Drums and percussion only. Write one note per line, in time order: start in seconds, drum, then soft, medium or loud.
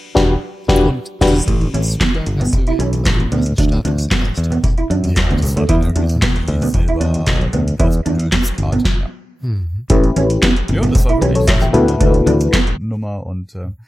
0.16 kick loud
0.16 snare loud
0.69 kick loud
0.69 snare loud
1.21 kick loud
1.21 snare loud
1.21 crash medium
1.48 kick loud
1.48 closed hi-hat medium
1.48 muted conga soft
1.61 closed hi-hat soft
1.74 closed hi-hat medium
1.74 muted conga soft
1.74 high conga medium
1.88 closed hi-hat medium
2.00 kick loud
2.00 snare loud
2.00 clap medium
2.00 closed hi-hat medium
2.00 high conga medium
2.14 closed hi-hat soft
2.26 closed hi-hat medium
2.26 high conga soft
2.40 closed hi-hat soft
2.40 low conga medium
2.53 kick loud
2.53 closed hi-hat medium
2.53 low conga medium
2.67 closed hi-hat soft
2.80 closed hi-hat medium
2.80 muted conga soft
2.80 high conga medium
2.93 closed hi-hat soft
2.93 high conga medium
3.05 kick loud
3.05 snare medium
3.05 clap medium
3.05 closed hi-hat medium
3.05 muted conga soft
3.20 closed hi-hat soft
3.20 high conga medium
3.32 closed hi-hat medium
3.32 low conga medium
3.46 closed hi-hat medium
3.58 kick loud
3.58 closed hi-hat medium
3.58 muted conga soft
3.72 closed hi-hat soft
3.85 closed hi-hat medium
3.85 high conga medium
3.98 closed hi-hat soft
4.11 kick loud
4.11 snare loud
4.11 clap medium
4.11 closed hi-hat medium
4.11 muted conga soft
4.11 high conga medium
4.25 closed hi-hat soft
4.37 closed hi-hat medium
4.37 high conga soft
4.50 closed hi-hat soft
4.50 low conga medium
4.64 kick loud
4.64 closed hi-hat medium
4.64 low conga medium
4.78 closed hi-hat soft
4.91 closed hi-hat medium
4.91 high conga medium
5.04 closed hi-hat soft
5.04 high conga medium
5.16 kick loud
5.16 snare medium
5.16 clap medium
5.16 closed hi-hat medium
5.16 muted conga soft
5.31 closed hi-hat soft
5.31 high conga medium
5.42 closed hi-hat medium
5.42 muted conga soft
5.42 low conga medium
5.57 closed hi-hat medium
5.69 kick loud
5.69 closed hi-hat medium
5.83 closed hi-hat soft
5.96 closed hi-hat medium
5.96 muted conga soft
5.96 high conga medium
6.09 closed hi-hat soft
6.22 kick loud
6.22 snare loud
6.22 clap medium
6.22 closed hi-hat medium
6.22 muted conga soft
6.22 high conga medium
6.36 closed hi-hat soft
6.48 closed hi-hat medium
6.48 high conga soft
6.62 closed hi-hat soft
6.62 low conga medium
6.74 kick loud
6.74 closed hi-hat medium
6.74 muted conga soft
6.74 low conga medium
6.88 closed hi-hat soft
7.01 closed hi-hat medium
7.01 muted conga soft
7.01 high conga medium
7.14 closed hi-hat soft
7.14 high conga medium
7.27 kick loud
7.27 snare medium
7.27 clap medium
7.27 closed hi-hat medium
7.27 muted conga soft
7.41 closed hi-hat soft
7.41 high conga medium
7.53 closed hi-hat medium
7.53 muted conga soft
7.53 low conga medium
7.68 closed hi-hat medium
7.80 kick loud
7.80 closed hi-hat medium
7.80 muted conga soft
7.93 closed hi-hat soft
8.06 closed hi-hat medium
8.06 muted conga soft
8.06 high conga medium
8.19 closed hi-hat soft
8.32 kick loud
8.32 snare loud
8.32 clap medium
8.32 closed hi-hat medium
8.32 high conga medium
8.46 closed hi-hat soft
8.58 closed hi-hat medium
8.58 muted conga soft
8.58 high conga soft
8.72 closed hi-hat soft
8.72 low conga medium
8.85 kick loud
8.85 snare medium
9.90 kick loud
9.90 closed hi-hat loud
10.04 closed hi-hat soft
10.16 closed hi-hat medium
10.16 muted conga soft
10.16 high conga medium
10.30 closed hi-hat medium
10.43 kick loud
10.43 snare loud
10.43 clap medium
10.43 closed hi-hat loud
10.43 muted conga soft
10.43 high conga medium
10.56 closed hi-hat soft
10.68 closed hi-hat medium
10.68 muted conga soft
10.68 high conga medium
10.82 closed hi-hat soft
10.82 low conga medium
10.95 kick loud
10.95 closed hi-hat medium
10.95 muted conga soft
10.95 low conga medium
11.09 closed hi-hat soft
11.22 closed hi-hat medium
11.22 muted conga soft
11.22 high conga medium
11.35 closed hi-hat medium
11.35 high conga medium
11.47 kick loud
11.47 snare loud
11.47 clap medium
11.47 closed hi-hat loud
11.62 closed hi-hat soft
11.62 high conga medium
11.74 closed hi-hat medium
11.74 low conga medium
11.88 closed hi-hat medium
12.01 kick loud
12.01 closed hi-hat medium
12.14 closed hi-hat soft
12.27 closed hi-hat medium
12.27 muted conga soft
12.27 high conga loud
12.41 closed hi-hat medium
12.53 kick loud
12.53 snare loud
12.53 clap medium
12.53 closed hi-hat loud
12.53 muted conga soft
12.53 high conga medium
12.67 closed hi-hat soft